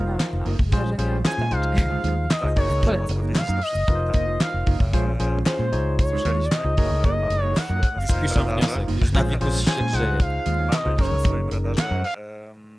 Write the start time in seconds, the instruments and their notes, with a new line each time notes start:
Already playing: fingered electric bass F1, tine electric piano D#4 F4 A#4 C5, analog synth lead F5
0.06 clean electric guitar A#3 D#4 F4 C5
0.20 snare, clap, closed hi-hat
0.32 fingered electric bass F1, muted clean electric guitar stroke
0.45 fingered electric bass F#1, clean electric guitar A#3 D#4 F4 A#4, open hi-hat
0.58 fingered electric bass F1, muted clean electric guitar stroke, kick
0.71 fingered electric bass A#1, clean electric guitar G#3 C#4 F4 C5, tine electric piano C#4 F4 G#4 C5, kick, closed hi-hat
0.85 muted clean electric guitar stroke
0.98 fingered electric bass A#1, tine electric piano C#4 F4 G#4 C5, muted clean electric guitar stroke, closed hi-hat
1.10 clean electric guitar G#3 C#4 F4 C5
1.24 tine electric piano C#4 F4 G#4 C5, analog synth lead G#5, snare, clap, closed hi-hat
1.37 fingered electric bass A#2, clean electric guitar G#3 C#4 F4 C5
1.51 fingered electric bass C#2, tine electric piano D#4 F4 G#4 C5, analog synth lead F5, muted clean electric guitar stroke, closed hi-hat
1.77 muted clean electric guitar stroke, kick, closed hi-hat
1.90 clean electric guitar G#3 D#4 F4 C5
2.03 fingered electric bass D#2, clean electric guitar G#3 D#4 F4 C5, closed hi-hat
2.16 muted clean electric guitar stroke
2.29 analog synth lead D#5, muted clean electric guitar stroke, snare, clap, closed hi-hat
2.43 fingered electric bass C#2, tine electric piano D#4 F4 G#4 C5, muted clean electric guitar stroke
2.56 fingered electric bass F#1, clean electric guitar A#3 D#4 F#4 A#4, tine electric piano D#4 G#4 A#4 C#5, analog synth lead C#5, kick, open hi-hat
2.69 fingered electric bass C#2, muted clean electric guitar stroke
2.82 fingered electric bass F#1, clean electric guitar A#3 D#4 F#4 A#4, kick, closed hi-hat
2.96 muted clean electric guitar stroke
3.09 fingered electric bass F#1, muted clean electric guitar stroke, closed hi-hat
3.22 clean electric guitar A#3 D#4 F#4 A#4
3.35 analog synth lead F5, snare, clap, closed hi-hat
3.48 fingered electric bass F#2, clean electric guitar A#3 D#4 F#4 A#4
3.62 analog synth lead D#5, open hi-hat
3.74 fingered electric bass F#1, muted clean electric guitar stroke
3.87 fingered electric bass F1, tine electric piano D#4 F4 A#4 B4, muted clean electric guitar stroke, kick, closed hi-hat
3.95 tine electric piano C5
4.01 muted clean electric guitar stroke
4.13 fingered electric bass F1, clean electric guitar A#3 D#4 F4 A#4, analog synth lead D#5, kick, closed hi-hat
4.27 clean electric guitar A#3 D#4 F4 C5
4.40 analog synth lead F5, snare, clap, closed hi-hat
4.53 fingered electric bass F1, muted clean electric guitar stroke
4.66 fingered electric bass F#1, clean electric guitar A#3 D#4 F4 A#4, kick, open hi-hat
4.80 fingered electric bass F1, muted clean electric guitar stroke, kick
4.93 fingered electric bass A#1, clean electric guitar G#3 C#4 F4 C5, tine electric piano C#4 F4 G#4 C5, kick, closed hi-hat
5.06 muted clean electric guitar stroke
5.19 fingered electric bass A#1, tine electric piano C#4 F4 G#4 C5, muted clean electric guitar stroke, closed hi-hat
5.33 clean electric guitar G#3 C#4 F4 C5
5.46 tine electric piano C#4 F4 G#4 C5, analog synth lead C5, snare, clap, closed hi-hat
5.59 fingered electric bass A#2, clean electric guitar G#3 C#4 F4 C5
5.72 fingered electric bass C#2, tine electric piano D#4 F4 G#4 C#5, closed hi-hat
5.85 muted clean electric guitar stroke
5.98 analog synth lead C#5, muted clean electric guitar stroke, kick, closed hi-hat
6.11 clean electric guitar G#3 D#4 F4 C5
6.25 fingered electric bass D#2, clean electric guitar G#3 D#4 F4 C5, closed hi-hat
6.38 muted clean electric guitar stroke
6.45 analog synth lead D5
6.52 analog synth lead D#5, snare, clap, closed hi-hat
6.64 fingered electric bass C#2, tine electric piano D#4 F4 G#4 C5, muted clean electric guitar stroke
6.77 fingered electric bass F#1, clean electric guitar A#3 D#4 F#4 A#4, tine electric piano D#4 G#4 A#4 C#5, kick, open hi-hat
6.91 fingered electric bass C#2, muted clean electric guitar stroke
7.03 fingered electric bass F#1, clean electric guitar A#3 D#4 F#4 A#4, analog synth lead D#5, kick, closed hi-hat
7.17 muted clean electric guitar stroke
7.30 fingered electric bass F#1, muted clean electric guitar stroke, closed hi-hat
7.43 clean electric guitar A#3 D#4 F#4 A#4, analog synth lead C#5
7.57 analog synth lead F#5, muted fingered electric bass stroke, snare, clap, closed hi-hat
7.69 fingered electric bass F#2, clean electric guitar A#3 D#4 F#4 A#4
7.82 muted clean electric guitar stroke, kick, closed hi-hat
7.96 fingered electric bass F#1, analog synth lead F5, muted clean electric guitar stroke
8.09 fingered electric bass F1, tine electric piano D#4 F4 A#4 C5, muted clean electric guitar stroke, kick, closed hi-hat
8.22 muted clean electric guitar stroke
8.35 fingered electric bass F1, clean electric guitar A#3 D#4 F4 A#4, kick, closed hi-hat
8.48 clean electric guitar A#3 D#4 F4 C5
8.61 muted clean electric guitar stroke, snare, clap, closed hi-hat
8.63 clap
8.74 fingered electric bass F1, muted clean electric guitar stroke
8.87 fingered electric bass F#1, clean electric guitar A#3 D#4 F4 A#4, open hi-hat
9.01 fingered electric bass F1, muted clean electric guitar stroke, kick
9.14 fingered electric bass A#1, clean electric guitar G#3 C#4 F4 C5, tine electric piano C#4 F4 G#4 C5, kick, closed hi-hat
9.27 muted clean electric guitar stroke
9.40 fingered electric bass A#1, tine electric piano C#4 F4 G#4 C5, muted clean electric guitar stroke, closed hi-hat
9.54 clean electric guitar G#3 C#4 F4 C5
9.67 tine electric piano C#4 F4 G#4 C5, analog synth lead G#5, muted fingered electric bass stroke, snare, clap, closed hi-hat
9.80 fingered electric bass A#2, clean electric guitar G#3 C#4 F4 C5
9.93 fingered electric bass C#2, tine electric piano D#4 F4 G#4 C5, analog synth lead F#5, closed hi-hat
10.19 analog synth lead F5, muted clean electric guitar stroke, kick, closed hi-hat
10.33 muted clean electric guitar stroke
10.45 fingered electric bass D#2, clean electric guitar G#3 D#4 F4 C5, closed hi-hat
10.59 clean electric guitar G#3 D#4 F4 C#5
10.72 analog synth lead D#5, snare, clap, closed hi-hat
10.85 fingered electric bass C#2, tine electric piano D#4 F4 G#4 C5, muted clean electric guitar stroke
10.98 fingered electric bass F#1, clean electric guitar F#3 C#4 D#4 A#4, tine electric piano C#4 D#4 G#4 A#4, analog synth lead C#5, kick, open hi-hat
11.12 fingered electric bass C#2, muted clean electric guitar stroke
11.24 fingered electric bass F#1, clean electric guitar F#3 C#4 D#4 A#4, kick, closed hi-hat
11.38 muted clean electric guitar stroke
11.51 fingered electric bass F#1, muted clean electric guitar stroke, closed hi-hat
11.64 clean electric guitar F#3 C#4 D#4 A#4
11.77 analog synth lead F#5, muted clean electric guitar stroke, snare, clap, closed hi-hat
11.79 clap
11.91 fingered electric bass F#2, clean electric guitar F#3 C#4 D#4 A#4
12.03 analog synth lead F5, muted clean electric guitar stroke, open hi-hat